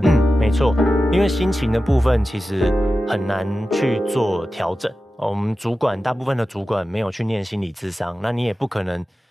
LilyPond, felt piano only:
\new Staff \with { instrumentName = "Felt piano" } { \time 4/4 \key f \lydian \tempo 4 = 82 <bes d' ees' g' d''>4 <bes d' ees' g' gis' a'>4.~ <bes d' ees' g' gis' a'>16 r8. <aes ees' f' g' c''>8~ | <aes ees' f' g' c''>4 <aes ees' f' g' bes' c''>4.~ <aes ees' f' g' bes' c''>16 r4 r16 | <aes ees' f' g' c''>4 <aes ees' f' g' d''>4.~ <aes ees' f' g' d''>16 r4 r16 | }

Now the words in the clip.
嗯，没错，因为心情的部分其实很难去做调整。我们主管大部分的主管没有去念心理智商，那你也不可能